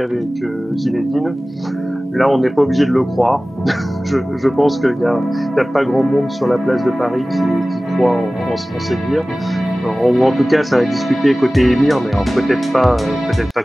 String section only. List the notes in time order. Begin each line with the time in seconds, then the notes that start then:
0.10 C#3 E3 G#3 B3 E4
0.68 C#3 E3 G#3 B3 E4
0.81 C#3 E3 G#3 B3 E4
1.53 C#3 E3 F#3 A3 E4
2.11 C#3 E3 F#3 A3 E4
2.60 F#2 B2 E3 F#3 A3 E4
2.95 F#2 B2 E3 F#3 A3 E4
3.54 F#2 B2 E3 F#3 A3 E4
3.67 F#2 B2 E3 F#3 A3 E4
4.39 C#3 E3 G#3 B3 E4
4.96 C#3 E3 G#3 B3 E4
5.82 C#3 E3 G#3 B3 E4
6.40 C#3 E3 G#3 B3 E4
6.53 C#3 E3 G#3 B3 E4
7.25 C#3 E3 F#3 A3 E4
7.83 C#3 E3 F#3 A3 E4
8.31 F#2 B2 E3 F#3 A3 E4
8.66 F#2 B2 E3 F#3 A3 E4
9.26 F#2 B2 E3 F#3 A3 E4
9.38 F#2 B2 E3 F#3 A3 E4
10.11 C#3 E3 G#3 B3 E4
10.68 C#3 E3 G#3 B3 E4
11.53 C#3 E3 G#3 B3 E4
12.11 C#3 E3 G#3 B3 E4
12.24 C#3 E3 G#3 B3 E4
12.97 C#3 E3 F#3 A3 E4